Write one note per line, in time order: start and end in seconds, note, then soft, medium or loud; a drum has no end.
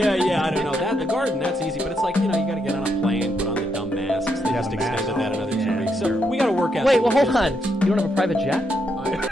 0.00 0.38 C4 medium
0.00 0.20 E5 medium
0.00 0.38 E5 medium
0.00 clap medium
0.00 maracas medium
0.20 0.56 C4 medium
0.20 0.73 A5 medium
0.20 clap soft
0.20 maracas medium
0.38 0.91 G5 medium
0.56 0.91 G4 medium
0.56 1.09 A5 medium
0.56 maracas medium
0.73 1.09 G4 medium
0.73 1.26 C5 medium
0.73 clap medium
0.73 maracas loud
0.91 1.27 C4 medium
1.09 1.62 E5 medium
1.09 1.62 F5 medium
1.09 maracas medium
1.26 1.62 C5 medium
1.26 maracas loud
1.44 1.79 C5 medium
1.44 1.98 G5 medium
1.44 clap medium
1.62 2.15 G5 medium
1.62 maracas medium
1.79 2.15 G4 medium
1.79 2.15 E5 medium
1.79 maracas medium
1.97 2.33 A5 medium
1.97 2.51 A5 medium
2.15 2.50 G3 medium
2.15 clap soft
2.15 maracas medium
2.33 2.68 G3 medium
2.33 2.86 E5 medium
2.33 maracas medium
2.51 clap soft
2.68 3.04 D4 medium
2.68 3.22 E5 medium
2.68 maracas medium
2.86 3.21 D4 medium
2.86 3.38 G4 medium
2.86 clap medium
2.86 maracas loud
3.03 3.39 G3 medium
3.03 clap soft
3.21 3.74 B4 medium
3.21 3.75 C5 medium
3.21 maracas medium
3.39 3.75 G4 medium
3.39 clap soft
3.39 maracas medium
3.56 3.92 G4 medium
3.56 4.10 D5 medium
3.56 clap medium
3.74 4.27 D5 medium
3.74 maracas medium
3.92 4.27 D4 medium
3.92 4.28 B4 medium
4.09 4.45 E5 medium
4.09 4.63 E5 medium
4.27 4.63 C4 medium
4.27 clap medium
4.27 maracas medium
4.45 4.80 C4 medium
4.45 4.98 A5 medium
4.45 clap soft
4.45 maracas medium
4.63 5.16 G5 medium
4.80 5.16 G4 medium
4.80 5.34 A5 medium
4.80 maracas medium
4.98 5.33 G4 medium
4.98 5.51 C5 medium
4.98 clap medium
4.98 maracas medium
5.16 5.34 C4 medium
5.33 5.87 C5 medium
5.33 5.69 F5 medium
5.33 maracas medium
5.52 5.87 A3 medium
5.52 maracas medium
5.69 6.04 A3 medium
5.69 6.22 E5 medium
5.86 6.40 E5 medium
5.86 maracas medium
6.04 6.40 E4 medium
6.04 6.40 C5 medium
6.04 maracas medium
6.22 6.58 F5 medium
6.22 6.76 F5 medium
6.40 6.75 C4 medium
6.40 clap medium
6.40 maracas medium
6.58 6.93 C4 medium
6.58 7.11 A5 medium
6.58 clap soft
6.76 7.29 G5 medium
6.93 7.29 G4 medium
6.93 7.46 A5 medium
6.93 maracas medium
7.11 7.47 G4 medium
7.11 7.64 C5 medium
7.11 clap medium
7.11 maracas medium
7.29 7.46 C4 medium
7.46 7.99 B4 medium
7.46 maracas medium
7.64 8.00 G3 medium
7.64 maracas medium
7.81 8.17 G3 medium
7.81 8.35 D5 medium
7.81 clap medium
7.99 8.52 D5 medium
7.99 maracas medium
8.17 8.53 D4 medium
8.17 8.53 B4 medium
8.17 maracas medium
8.35 8.70 E5 medium
8.35 8.88 E5 medium
8.52 8.88 C4 medium
8.52 clap medium
8.52 maracas medium
8.70 9.05 C4 medium
8.70 9.23 A5 medium
8.70 clap soft
8.70 maracas medium
8.88 9.28 G5 medium
9.05 9.28 G4 loud
9.05 9.28 A5 medium
9.05 maracas medium
9.23 9.28 G4 medium
9.23 9.28 C5 medium
9.23 clap medium
9.23 maracas medium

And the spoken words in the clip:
Yeah, yeah. I don't know that the garden. That's easy, but it's like you know you got to get on a plane, put on the dumb masks. They Yeah, just the masks. extended that Oh, another yeah, two weeks. So terrible. we got to work out. Wait, the well, hold on. logistics. You don't have a private jet? I,